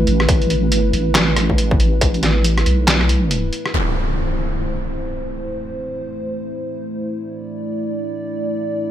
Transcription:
0.00 3.70 A3 medium
0.00 3.70 E4 medium
0.00 3.73 B4 medium
0.07 0.27 A1 loud
0.07 closed hi-hat soft
0.20 cross-stick medium
0.29 0.74 A1 medium
0.29 kick loud
0.29 closed hi-hat medium
0.42 closed hi-hat soft
0.50 closed hi-hat medium
0.72 0.92 G#1 medium
0.72 closed hi-hat medium
0.93 1.78 A1 medium
0.93 closed hi-hat medium
1.15 snare loud
1.15 clap medium
1.15 closed hi-hat medium
1.36 cross-stick medium
1.36 closed hi-hat medium
1.50 kick medium
1.58 closed hi-hat medium
1.71 kick loud
1.80 2.65 A1 loud
1.80 closed hi-hat medium
2.01 kick loud
2.01 closed hi-hat medium
2.14 closed hi-hat soft
2.23 snare medium
2.23 closed hi-hat medium
2.44 closed hi-hat medium
2.58 cross-stick medium
2.58 closed hi-hat soft
2.66 3.51 B1 loud
2.66 closed hi-hat medium
2.88 snare loud
2.88 clap medium
2.88 closed hi-hat medium
3.01 cross-stick medium
3.09 closed hi-hat medium
3.31 closed hi-hat medium
3.53 closed hi-hat medium
3.66 cross-stick medium
3.74 8.91 A3 medium
3.74 8.91 E4 medium
3.74 7.19 C5 medium
3.74 impact medium
7.20 8.91 D5 medium

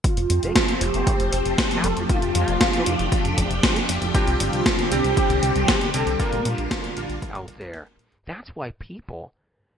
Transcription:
0.04 4.11 F3 medium
0.04 4.11 A3 medium
0.04 2.07 C4 medium
0.04 0.84 F4 loud
0.04 6.16 G4 medium
0.04 kick loud
0.04 closed hi-hat medium
0.17 0.27 F1 medium
0.17 closed hi-hat soft
0.30 0.40 F2 medium
0.30 closed hi-hat medium
0.43 0.52 F1 medium
0.43 closed hi-hat soft
0.56 kick loud
0.56 snare loud
0.56 closed hi-hat medium
0.68 closed hi-hat soft
0.81 0.91 F1 medium
0.81 1.87 G4 loud
0.81 closed hi-hat medium
0.94 1.04 F1 medium
0.94 closed hi-hat soft
1.07 kick loud
1.07 closed hi-hat medium
1.20 1.29 F1 medium
1.20 closed hi-hat soft
1.33 1.42 F1 medium
1.33 closed hi-hat medium
1.46 1.55 F1 medium
1.46 closed hi-hat soft
1.58 kick loud
1.58 snare loud
1.58 closed hi-hat medium
1.71 closed hi-hat soft
1.84 1.93 F1 medium
1.84 1.95 A4 loud
1.84 closed hi-hat medium
1.97 2.06 F1 medium
1.97 closed hi-hat soft
2.09 4.13 D4 medium
2.09 2.33 F4 loud
2.09 kick loud
2.09 closed hi-hat medium
2.22 2.32 F1 medium
2.22 closed hi-hat soft
2.35 2.45 F2 medium
2.35 3.34 F4 loud
2.35 closed hi-hat medium
2.48 2.58 F1 medium
2.48 closed hi-hat soft
2.61 kick loud
2.61 snare loud
2.61 closed hi-hat medium
2.73 closed hi-hat soft
2.86 2.96 F1 medium
2.86 closed hi-hat medium
2.99 3.09 F1 medium
2.99 closed hi-hat soft
3.12 kick loud
3.12 closed hi-hat medium
3.25 3.34 F1 medium
3.25 closed hi-hat soft
3.38 3.47 F1 medium
3.38 kick medium
3.38 closed hi-hat medium
3.51 3.60 F1 medium
3.51 closed hi-hat soft
3.63 kick loud
3.63 snare loud
3.63 closed hi-hat medium
3.76 closed hi-hat soft
3.89 3.99 F1 medium
3.89 closed hi-hat medium
4.02 4.11 F1 medium
4.02 closed hi-hat soft
4.14 6.18 D3 medium
4.14 4.88 G3 medium
4.14 8.18 G3 medium
4.14 4.88 C4 medium
4.14 6.18 C4 medium
4.14 4.88 D4 medium
4.14 4.94 F4 loud
4.14 4.88 G4 loud
4.14 kick loud
4.14 closed hi-hat medium
4.27 4.37 C2 medium
4.27 closed hi-hat soft
4.40 4.50 G1 medium
4.40 closed hi-hat medium
4.53 4.63 C2 medium
4.53 closed hi-hat soft
4.66 kick loud
4.66 snare loud
4.66 closed hi-hat medium
4.79 closed hi-hat soft
4.91 5.01 C2 medium
4.91 5.91 G3 medium
4.91 5.91 C4 medium
4.91 5.91 D4 medium
4.91 5.90 G4 loud
4.91 5.91 G4 medium
4.91 closed hi-hat medium
5.04 5.14 C2 medium
5.04 closed hi-hat soft
5.17 kick loud
5.17 closed hi-hat medium
5.30 5.40 C2 medium
5.30 closed hi-hat soft
5.43 5.52 C2 medium
5.43 closed hi-hat medium
5.56 5.65 C2 medium
5.56 closed hi-hat soft
5.68 kick loud
5.68 snare loud
5.68 closed hi-hat medium
5.81 closed hi-hat soft
5.94 6.04 C2 medium
5.94 6.17 G3 medium
5.94 6.17 C4 medium
5.94 6.17 D4 medium
5.94 6.17 G4 loud
5.94 6.20 A4 loud
5.94 closed hi-hat medium
6.07 6.16 C2 medium
6.07 closed hi-hat soft
6.19 8.18 D3 medium
6.19 6.94 G3 medium
6.19 6.94 A#3 medium
6.19 8.18 A#3 medium
6.19 6.94 D4 medium
6.19 6.94 F4 loud
6.19 8.18 F4 loud
6.19 6.46 A#4 loud
6.19 kick loud
6.19 closed hi-hat medium
6.32 6.42 A#1 medium
6.32 closed hi-hat soft
6.45 6.55 A#2 medium
6.45 7.44 F4 loud
6.45 closed hi-hat medium
6.58 6.68 A#1 medium
6.58 closed hi-hat soft
6.71 kick loud
6.71 snare loud
6.71 closed hi-hat medium
6.84 closed hi-hat soft
6.97 7.06 A#1 medium
6.97 7.45 G3 medium
6.97 7.45 A#3 medium
6.97 7.45 D4 medium
6.97 7.45 F4 loud
6.97 closed hi-hat medium
7.09 7.19 A#1 medium
7.09 closed hi-hat soft
7.22 kick loud
7.22 closed hi-hat medium
7.35 7.45 A#1 medium
7.35 closed hi-hat soft
7.48 7.57 A#1 medium
7.48 7.58 G3 medium
7.48 7.58 A#3 medium
7.48 7.58 D4 medium
7.48 7.58 F4 medium
7.48 kick medium
7.48 closed hi-hat medium
7.61 7.70 A#1 medium
7.61 8.18 G3 medium
7.61 8.18 A#3 medium
7.61 8.18 D4 medium
7.61 8.18 A#4 loud
7.61 closed hi-hat soft
7.74 kick loud
7.74 snare loud
7.74 closed hi-hat medium
7.87 closed hi-hat soft
7.99 8.09 A#1 medium
7.99 closed hi-hat medium
8.12 8.18 A#1 medium
8.12 closed hi-hat soft

